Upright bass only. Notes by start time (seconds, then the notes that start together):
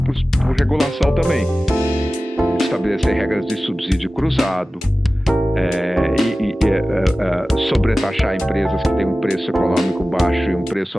0.16 E1
0.34 F1
0.59 G1
0.81 muted upright bass stroke
1.03 F1
1.25 F2
1.69 D2
2.39 F2
2.84 muted upright bass stroke
3.04 D2
3.93 muted upright bass stroke
4.18 C2
4.84 G1
5.27 A1
5.97 C#2
6.42 muted upright bass stroke
6.62 A1
7.51 muted upright bass stroke
7.76 G1
8.42 C#2
8.86 D2
9.55 F2
10.00 muted upright bass stroke
10.20 D2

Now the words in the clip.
por, por regulação também. Estabelecer regras de subsídio cruzado, é, e, e é, é, sobretaxar empresas que têm um preço econômico baixo e um preço